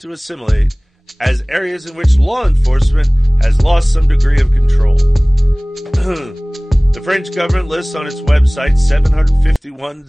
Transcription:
0.48 sub bass F1, ambient pad F3, kick, shaker
0.68 ambient pad D#4, shaker
0.83 ambient pad G#4
1.09 shaker
1.26 kick, shaker
1.87 shaker
2.04 sub bass C2, kick, shaker
2.31 ambient pad G5
2.43 sub bass F1
2.65 shaker
2.82 kick, shaker
3.04 shaker
3.43 shaker
3.60 sub bass F1, kick, shaker
3.82 sub bass D#1, shaker
3.99 sub bass F1
4.21 shaker
4.38 kick, shaker
4.99 shaker
5.16 kick, shaker
5.38 shaker
5.77 shaker
5.94 kick, shaker
6.16 shaker
6.55 shaker
6.71 sub bass F1, kick, shaker
6.94 shaker
7.33 shaker
7.50 kick, shaker
8.10 shaker
8.27 sub bass C2, kick, shaker
8.66 sub bass F1
8.88 shaker
9.05 kick, shaker
9.27 shaker

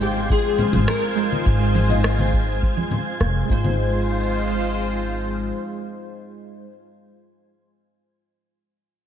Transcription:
Already playing: upright bass G#1, synth keys G#3 D#4 F4 C5, analog synth pad G#3 F4 C5, synth texture G#5 G#6, impact
0.01 nylon-string guitar G4, shaker
0.16 shaker
0.30 nylon-string guitar G#4, kick, shaker
0.58 high conga, low conga, shaker
0.73 upright bass G#1, low conga, shaker
0.88 nylon-string guitar A#4, cross-stick, shaker
1.16 synth keys G#3 D#4 F4 C5, shaker
1.32 high conga, shaker
1.46 upright bass G#1, kick, shaker
1.59 synth keys G#3 D#4 F4 C5
1.75 low conga, shaker
1.88 synth keys G#3 D#4 F4 D#5, low conga, shaker
2.04 cross-stick, shaker
2.18 synth keys G#3 D#4 F4 C5, high conga
2.33 kick, shaker
2.48 shaker
2.62 kick, shaker
2.77 low conga
2.91 high conga, low conga, shaker
3.07 shaker
3.20 upright bass F1, cross-stick
3.45 synth keys G#3 D#4
3.49 upright bass G#1, analog synth pad G#3 F4 C5, synth keys F4, nylon-string guitar C5, kick
3.54 synth keys C5
3.65 high conga

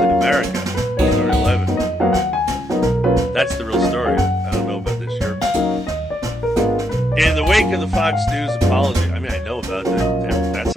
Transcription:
Already playing: upright piano F#3 A#3 F5
0.00 upright piano C#4 F4
0.10 upright bass D#2
0.20 snare
0.30 upright piano C#5, muted upright bass stroke, snare
0.43 upright bass F#2, snare, hi-hat pedal
0.54 snare
0.66 snare
0.75 upright bass A#2, upright piano B4, snare
0.97 upright piano F#3 A#3 B3 D#4 C#5, kick, crash
1.08 upright bass G#2, upright piano D#5, brush sweep, snare
1.29 upright piano F#5, kick, crash
1.44 upright bass F#2, hi-hat pedal
1.67 upright piano F#3 A#3 B3 D#4, snare
1.77 upright bass F2, upright piano D#5, kick, snare
2.00 upright piano F#3 A#3 B3 F#4 F5
2.13 upright bass D#2, upright piano F#5, brush sweep, kick, snare
2.33 upright piano G#5
2.47 upright bass C#2, kick, snare, hi-hat pedal
2.70 upright piano F#3 A#3 B3 D#4, snare
2.82 upright bass B1, upright piano A#4, kick, snare
3.04 upright piano F#3 A#3 C#4 F4 B4
3.16 upright bass D#2, brush sweep, kick, snare
3.38 upright piano C#5
3.50 upright bass C#2, kick, snare, hi-hat pedal
3.72 upright piano F#3 A#3 C#4 F4, snare
3.82 upright bass D#2, upright piano D#5, kick, snare
4.06 upright piano F#3 A#3 C#4 G#4 F5
4.17 upright bass F#2, upright piano F#5, brush sweep, kick, snare
4.52 upright bass G#2, upright piano F#3 A#3 C#4 F4, kick, snare, hi-hat pedal
4.86 upright bass A#2, upright piano A#4, kick, snare
5.07 upright piano B4
5.20 upright bass F#2, upright piano C#5, brush sweep, kick, snare
5.41 upright piano F5, muted upright bass stroke, snare, ride
5.53 upright bass C#2, upright piano F#3 A#3 C#4 D#4, hi-hat pedal
5.77 muted upright bass stroke
5.87 upright bass D#2, upright piano D#5, kick, snare
6.10 upright piano D5, muted upright bass stroke
6.22 upright bass A#1, brush sweep, kick, snare
6.43 upright piano A#4
6.56 upright bass G#1, upright piano G#3 B3 D4 F4, kick, snare, hi-hat pedal
6.78 snare
6.89 upright bass B1, upright piano B4, kick, snare
7.12 upright piano D5
7.24 upright bass D#2, upright piano D#5, brush sweep, kick, snare
7.43 upright piano G#5, kick, crash
7.58 upright bass F#2, upright piano F#3 A#3 C#4 F4, hi-hat pedal
7.93 upright bass G#2, upright piano F#5, kick, snare
8.13 upright piano F5
8.27 upright bass A#2, brush sweep, kick, snare
8.48 upright piano D5
8.60 upright bass F#2, upright piano G#3 B3 D4 F4, kick, snare, hi-hat pedal
8.83 snare
8.94 upright bass F2, kick, snare, hi-hat pedal
9.29 upright bass D#2, upright piano C#5, brush sweep, kick, snare
9.62 upright bass C#2, kick, snare, hi-hat pedal
9.68 upright piano A#4
9.85 upright piano F#3 A#3 C#4 F4, snare
9.97 upright bass A#1, upright piano D#5, kick, snare
10.29 upright bass D#2, upright piano F#3 A#3 C#4 F4 C#5, brush sweep, kick, snare
10.42 snare
10.53 snare
10.65 upright bass C#2, upright piano F#3 A#3 C#4 F4, kick, snare

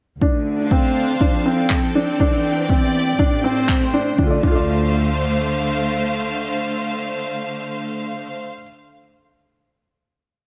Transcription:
0.22 double bass section D2, string section D3, felt piano D4, kick
0.54 string section D4
0.67 string section C5 F5
0.71 felt piano C4, kick
1.21 double bass section F2, string section F3, felt piano D4, kick
1.44 string section C4, felt piano C4
1.50 string section G5
1.58 string section A4
1.70 kick, clap
1.95 felt piano D4
2.20 double bass section E2, string section E3, felt piano D4, kick
2.65 string section D5
2.69 felt piano C4, kick
3.19 double bass section A1, string section A2, felt piano D4, kick
3.32 string section A3
3.44 felt piano C4, string section C5
3.69 kick, clap
3.94 felt piano D4
4.18 double bass section D2, string section D3, felt piano D4, kick
4.22 string section A3, felt piano F4
4.27 felt piano A4
4.31 string section C5, felt piano D5
4.41 double bass section D2, felt piano D4, string section F5, kick
4.47 felt piano F4 A4
4.55 felt piano D5

